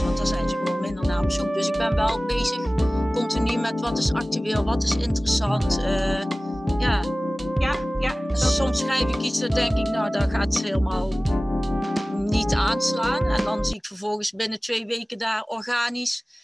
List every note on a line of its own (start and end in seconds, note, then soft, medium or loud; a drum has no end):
0.00 0.48 F1 medium
0.00 0.77 F3 medium
0.00 0.77 G#3 medium
0.00 0.78 C4 medium
0.00 0.79 D4 medium
0.00 0.79 G#4 medium
0.00 0.93 C5 medium
0.34 closed hi-hat medium
0.53 cross-stick soft
0.66 cross-stick loud
0.66 closed hi-hat medium
0.89 0.94 G#1 soft
0.99 2.08 F3 medium
0.99 2.09 G#3 medium
0.99 1.05 C#5 medium
0.99 kick medium
1.04 1.35 G#1 medium
1.04 2.09 C4 medium
1.04 2.09 D4 medium
1.04 1.11 F#4 soft
1.04 2.12 D5 loud
1.04 closed hi-hat soft
1.12 2.13 G4 medium
1.23 kick medium
1.39 closed hi-hat medium
1.74 1.82 G1 soft
1.74 cross-stick soft
1.74 closed hi-hat medium
1.92 2.07 G1 medium
1.92 kick medium
2.08 2.18 F1 soft
2.08 2.68 B4 medium
2.08 cross-stick loud
2.08 closed hi-hat medium
2.30 2.43 F1 medium
2.44 closed hi-hat medium
2.65 2.78 B1 medium
2.65 4.77 A4 medium
2.65 cross-stick soft
2.78 3.11 C2 medium
2.78 3.19 E3 medium
2.78 3.19 A3 medium
2.78 3.20 C4 medium
2.78 3.20 D4 medium
2.78 3.21 G4 medium
2.78 kick medium
2.78 closed hi-hat medium
3.16 closed hi-hat medium
3.34 3.49 B1 medium
3.34 3.73 E3 medium
3.34 3.73 A3 medium
3.34 3.74 C4 medium
3.34 3.74 D4 medium
3.34 3.75 A4 medium
3.34 cross-stick soft
3.49 cross-stick medium
3.49 closed hi-hat medium
3.85 3.93 A1 soft
3.85 3.92 D#3 medium
3.85 4.41 A3 medium
3.85 4.41 C4 medium
3.85 4.41 D4 medium
3.85 4.42 G4 medium
3.85 closed hi-hat soft
3.91 4.44 E3 medium
4.05 4.19 A1 medium
4.05 kick medium
4.21 closed hi-hat medium
4.55 5.07 C2 medium
4.55 5.36 E3 medium
4.55 5.36 A3 medium
4.55 5.37 C4 medium
4.55 5.37 D4 medium
4.55 5.38 G4 medium
4.55 kick medium
4.55 cross-stick soft
4.55 closed hi-hat medium
4.90 cross-stick loud
4.90 closed hi-hat medium
5.10 kick medium
5.26 5.45 C2 medium
5.26 5.36 A4 medium
5.26 closed hi-hat medium
5.46 5.60 C3 medium
5.46 6.69 G4 medium
5.46 cross-stick soft
5.60 6.12 F1 loud
5.60 6.42 F3 medium
5.60 6.42 G#3 medium
5.60 6.43 C4 medium
5.60 6.43 D4 medium
5.60 5.70 G4 medium
5.60 kick medium
5.60 closed hi-hat medium
5.71 6.47 F4 medium
5.99 closed hi-hat medium
6.17 cross-stick soft
6.31 cross-stick loud
6.31 closed hi-hat medium
6.53 6.59 G#1 soft
6.67 7.00 G#1 medium
6.67 7.73 F3 medium
6.67 7.73 G#3 medium
6.67 7.74 C4 soft
6.67 7.74 D4 soft
6.67 7.75 E4 medium
6.67 7.05 G#4 medium
6.67 kick medium
6.67 closed hi-hat soft
6.88 kick medium
7.03 7.38 C5 medium
7.03 closed hi-hat medium
7.39 7.46 G1 soft
7.39 8.11 C5 medium
7.39 cross-stick soft
7.39 closed hi-hat medium
7.57 7.71 G1 medium
7.57 kick medium
7.73 7.82 F1 soft
7.73 cross-stick loud
7.73 closed hi-hat medium
7.95 8.08 F1 medium
8.09 8.44 D5 medium
8.09 closed hi-hat medium
8.30 8.43 B1 medium
8.30 cross-stick soft
8.43 8.76 C2 medium
8.43 8.83 E3 medium
8.43 8.84 A3 medium
8.43 8.84 C4 medium
8.43 8.85 D4 medium
8.43 8.85 G4 loud
8.43 8.81 D5 loud
8.43 kick medium
8.43 closed hi-hat medium
8.80 9.24 C5 medium
8.80 closed hi-hat medium
8.99 9.14 B1 medium
8.99 9.38 E3 medium
8.99 9.39 A3 medium
8.99 9.39 C4 medium
8.99 9.39 D4 medium
8.99 9.40 G4 medium
8.99 cross-stick soft
9.13 cross-stick medium
9.13 closed hi-hat medium
9.50 9.58 A1 soft
9.50 10.05 E3 medium
9.50 10.06 A3 medium
9.50 10.06 C4 medium
9.50 10.06 D4 medium
9.50 10.07 G4 medium
9.50 9.69 E5 medium
9.50 kick medium
9.50 closed hi-hat soft
9.70 9.84 A1 medium
9.70 10.37 E5 loud
9.70 kick medium
9.70 closed hi-hat soft
9.86 closed hi-hat medium
10.20 10.53 C2 medium
10.20 11.01 E3 medium
10.20 11.01 A3 medium
10.20 11.02 C4 medium
10.20 11.02 D4 medium
10.20 11.03 G4 medium
10.20 kick medium
10.20 cross-stick soft
10.20 closed hi-hat medium
10.55 cross-stick loud
10.55 closed hi-hat medium
10.75 10.89 C2 medium
10.75 kick medium
10.91 11.24 E1 medium
10.91 11.01 A4 medium
10.91 open hi-hat soft
11.12 12.28 G4 medium
11.12 cross-stick soft
11.12 closed hi-hat soft
11.25 11.77 F1 medium
11.25 12.07 F3 medium
11.25 12.07 G#3 medium
11.25 12.08 C4 medium
11.25 12.08 D4 medium
11.25 kick loud
11.25 closed hi-hat medium
11.29 12.08 F4 medium
11.63 closed hi-hat medium
11.82 snare soft
11.96 snare medium
11.96 closed hi-hat medium
12.18 12.24 G#1 soft
12.31 12.64 G#1 medium
12.31 13.38 F3 medium
12.31 13.38 G#3 soft
12.31 13.39 C4 soft
12.31 13.39 D4 medium
12.31 12.41 G4 medium
12.31 12.70 G#4 medium
12.31 kick medium
12.31 closed hi-hat soft
12.42 13.43 G#4 medium
12.53 kick medium
12.68 13.03 C5 medium
12.68 closed hi-hat medium
13.03 13.11 G1 soft
13.03 13.73 C5 medium
13.03 snare soft
13.03 closed hi-hat medium
13.21 13.36 G1 medium
13.21 kick medium
13.38 13.46 F1 soft
13.38 snare loud
13.38 closed hi-hat medium
13.58 13.72 F1 medium